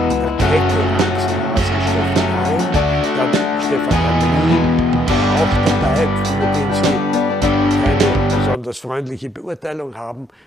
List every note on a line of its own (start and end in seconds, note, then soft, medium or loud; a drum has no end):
0.00 0.11 E1 loud
0.00 0.25 E2 medium
0.00 0.25 B2 medium
0.00 0.26 E3 medium
0.00 0.26 G#3 medium
0.00 0.25 B3 medium
0.00 0.24 E4 medium
0.10 0.35 C#2 medium
0.10 closed hi-hat medium
0.25 0.41 E3 soft
0.25 0.41 G#3 soft
0.25 0.40 B3 medium
0.25 0.40 E4 medium
0.40 1.37 F#1 medium
0.40 0.70 F#2 medium
0.40 0.70 C#3 medium
0.40 0.68 F#3 medium
0.40 0.69 A3 medium
0.40 0.70 C#4 loud
0.40 0.70 F#4 medium
0.40 kick loud
0.40 closed hi-hat medium
0.69 0.84 F#3 medium
0.69 0.84 A3 medium
0.69 0.83 C#4 medium
0.69 0.82 F#4 medium
0.69 closed hi-hat medium
0.84 0.98 F#3 soft
0.84 0.99 A3 soft
0.84 0.99 C#4 soft
0.84 0.99 F#4 medium
0.99 1.28 F#2 medium
0.99 1.28 C#3 medium
0.99 1.26 F#3 medium
0.99 1.27 A3 medium
0.99 1.28 C#4 medium
0.99 1.29 F#4 loud
0.99 snare loud
0.99 closed hi-hat medium
1.27 1.42 F#3 medium
1.27 1.42 A3 medium
1.27 1.42 C#4 medium
1.27 1.41 F#4 medium
1.27 closed hi-hat medium
1.42 1.72 F#3 soft
1.42 1.72 A3 soft
1.42 1.71 C#4 medium
1.42 1.70 F#4 medium
1.56 2.55 F#1 medium
1.56 2.72 F#2 medium
1.56 2.72 C#3 medium
1.56 2.72 F#3 medium
1.56 2.73 A3 medium
1.56 2.73 C#4 medium
1.56 2.73 F#4 medium
1.56 kick loud
1.56 closed hi-hat medium
1.72 1.84 F#3 soft
1.72 1.86 A3 medium
1.72 1.87 C#4 medium
1.72 1.86 F#4 medium
1.86 2.01 F#3 medium
1.86 2.01 A3 medium
1.86 2.00 C#4 medium
1.86 2.00 F#4 medium
1.86 closed hi-hat medium
2.01 2.15 F#3 soft
2.01 2.15 A3 soft
2.01 2.16 C#4 medium
2.01 2.16 F#4 medium
2.15 2.60 F#2 medium
2.15 2.60 C#3 medium
2.15 2.60 F#3 medium
2.15 2.60 A3 medium
2.15 2.59 C#4 medium
2.15 2.58 F#4 medium
2.15 snare loud
2.15 closed hi-hat medium
2.45 closed hi-hat medium
2.59 2.74 F#3 soft
2.59 2.74 A3 soft
2.59 2.75 C#4 medium
2.59 2.74 F#4 medium
2.59 closed hi-hat medium
2.74 2.99 D2 medium
2.74 3.02 D3 medium
2.74 3.03 A3 medium
2.74 3.04 D4 medium
2.74 3.04 F#4 loud
2.74 kick loud
2.74 closed hi-hat medium
3.03 3.18 D3 medium
3.03 3.19 A3 medium
3.03 3.17 D4 medium
3.03 3.16 F#4 medium
3.03 closed hi-hat medium
3.17 3.32 A3 soft
3.17 3.33 D4 medium
3.17 3.32 F#4 medium
3.33 3.60 D3 medium
3.33 3.61 A3 medium
3.33 3.62 D4 medium
3.33 3.63 F#4 medium
3.33 snare loud
3.33 closed hi-hat medium
3.61 3.76 D3 medium
3.61 3.77 A3 medium
3.61 3.76 D4 medium
3.61 3.75 F#4 medium
3.61 closed hi-hat medium
3.76 3.92 A3 soft
3.76 3.92 D4 medium
3.76 3.91 F#4 medium
3.91 4.79 E2 medium
3.91 4.06 E2 medium
3.91 4.07 B2 medium
3.91 4.06 E3 medium
3.91 4.07 G#3 medium
3.91 4.06 B3 medium
3.91 4.05 G#4 medium
3.91 kick loud
3.91 closed hi-hat medium
4.07 4.19 E3 medium
4.07 4.20 G#3 medium
4.07 4.21 B3 medium
4.07 4.21 G#4 medium
4.20 4.35 E3 medium
4.20 4.36 G#3 medium
4.20 4.35 B3 medium
4.20 4.34 G#4 medium
4.20 closed hi-hat medium
4.35 4.50 E3 soft
4.35 4.51 G#3 soft
4.35 4.51 B3 soft
4.35 4.50 G#4 medium
4.50 4.94 E2 medium
4.50 4.94 B2 medium
4.50 4.94 E3 medium
4.50 4.95 G#3 medium
4.50 4.94 B3 medium
4.50 4.93 G#4 medium
4.50 high tom medium
4.64 kick medium
4.79 5.03 D2 medium
4.79 kick medium
4.93 5.10 G#3 soft
4.93 5.09 B3 medium
4.93 5.09 G#4 medium
4.93 floor tom medium
4.97 5.10 E3 soft
5.08 5.44 G1 loud
5.08 5.53 G2 medium
5.08 5.53 D3 medium
5.08 5.53 G3 medium
5.08 5.53 B3 loud
5.08 5.53 D4 loud
5.08 8.55 G4 medium
5.08 5.52 G4 loud
5.08 7.40 D5 medium
5.08 8.55 B5 medium
5.08 kick medium
5.08 crash loud
5.37 closed hi-hat medium
5.52 5.77 G1 medium
5.52 5.67 G3 soft
5.52 5.68 B3 soft
5.52 5.68 D4 soft
5.52 5.68 G4 medium
5.52 kick medium
5.66 5.82 G2 medium
5.66 5.82 D3 medium
5.66 5.82 G3 medium
5.66 5.83 B3 medium
5.66 5.82 D4 medium
5.66 5.81 G4 medium
5.66 snare loud
5.66 closed hi-hat medium
5.81 5.93 D2 medium
5.81 5.96 G3 soft
5.81 5.97 B3 medium
5.81 5.97 D4 medium
5.81 5.96 G4 medium
5.81 kick medium
5.81 snare soft
5.96 6.93 G1 loud
5.96 6.40 G3 medium
5.96 6.41 B3 medium
5.96 6.41 D4 medium
5.96 6.40 G4 medium
5.96 closed hi-hat medium
6.25 closed hi-hat medium
6.41 6.71 G3 soft
6.41 6.70 B3 medium
6.41 6.70 D4 medium
6.41 6.68 G4 medium
6.54 closed hi-hat medium
6.70 6.84 G3 soft
6.70 6.84 B3 soft
6.70 6.85 D4 medium
6.70 6.84 G4 soft
6.83 7.13 G2 medium
6.83 7.14 D3 medium
6.83 7.12 G3 medium
6.83 7.12 B3 medium
6.83 7.13 D4 loud
6.83 7.14 G4 loud
6.83 snare loud
6.83 closed hi-hat medium
7.13 7.28 G3 medium
7.13 7.28 B3 medium
7.13 7.28 D4 medium
7.13 7.27 G4 medium
7.13 closed hi-hat medium
7.28 7.42 G3 soft
7.28 7.42 B3 soft
7.28 7.42 D4 medium
7.28 7.43 G4 medium
7.42 7.79 G1 medium
7.42 7.86 G2 medium
7.42 7.86 D3 medium
7.42 7.87 G3 medium
7.42 7.87 B3 loud
7.42 7.86 D4 medium
7.42 7.85 G4 medium
7.42 8.55 C#5 medium
7.42 kick loud
7.42 closed hi-hat medium
7.71 closed hi-hat medium
7.86 8.10 G1 medium
7.86 8.01 G3 soft
7.86 8.01 B3 soft
7.86 8.01 D4 soft
7.86 8.01 G4 medium
7.86 kick medium
8.00 8.16 G2 medium
8.00 8.16 D3 medium
8.00 8.16 G3 medium
8.00 8.16 B3 medium
8.00 8.16 D4 medium
8.00 8.15 G4 loud
8.00 snare loud
8.00 closed hi-hat loud
8.15 8.55 G1 medium
8.15 8.31 B3 medium
8.15 8.31 D4 medium
8.15 8.30 G4 medium
8.15 kick medium
8.19 8.30 G3 soft
8.30 8.55 G3 medium
8.30 8.55 B3 medium
8.30 8.55 D4 medium
8.30 8.55 G4 medium
8.30 closed hi-hat medium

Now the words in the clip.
der kecke Angsthase Stefan Heim, dann Stefan Hermlin war auch dabei, über den Sie keine besonders freundliche Beurteilung haben,